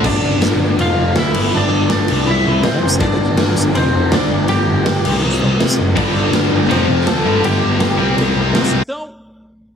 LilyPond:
<<
  \new Staff \with { instrumentName = "Lead electric guitar" } { \time 4/4 \key g \lydian \tempo 4 = 163 <d' d''>2 <f' f''>4 <e' e''>4 | <d' d''>4 <d' d''>4 <e' e''>4 <c' c''>8. r16 | <d' d''>2 <c' c''>4 <d' d''>4 | <g' g''>2 r2 |
<d' d''>2 <c' c''>4 <a' a''>4 | <g' g''>2 r2 | }
  \new Staff \with { instrumentName = "Distorted electric guitar" } { \clef bass \time 4/4 \key g \lydian r1 | r1 | r1 | r1 |
<g, d g>8 r4. <f, c f>8 r4 <g, d g>8 | r4. <c g c'>8 r2 | }
  \new Staff \with { instrumentName = "Distorted electric guitar" } { \clef bass \time 4/4 \key g \lydian r1 | r1 | r1 | r1 |
<g, d g>2 <f, c f>4. <g, d g>8~ | <g, d g>4. <c g c'>2~ <c g c'>8 | }
  \new Staff \with { instrumentName = "Picked electric bass" } { \clef bass \time 4/4 \key g \lydian g,,8 g,,8 g,,8 g,,8 f,,8 f,,8 d,8 g,,8 | g,,8 g,,8 g,,8 c,8 c,8 c,8 c8 fis,,8 | g,,8 g,,8 g,,8 g,,8 f,,8 f,,8 d,8 g,,8 | g,,8 g,,8 g,,8 c,8 c,8 c,8 c8 fis,,8 |
g,,8 g,,8 g,,8 g,,8 f,,8 f,,8 d,8 g,,8 | g,,8 g,,8 g,,8 c,8 c,8 c,8 c8 c,8 | }
  \new DrumStaff \with { instrumentName = "Drums" } \drummode { \time 4/4 <cymc bd>4 <cymr sn>4 cymr4 <cymr sn>8 cymc8 | r4 <cymr sn>8 cymc8 r4 <cymr sn>4 | <bd cymr>4 <cymr sn>4 cymr4 <cymr sn>4 | cymr4 <cymr sn>8 cymc8 r4 <cymr sn>4 |
<cymc bd>4 <cymr sn>4 cymr4 <cymr sn>4 | cymr4 <cymr sn>4 cymr4 <cymr sn>4 | }
>>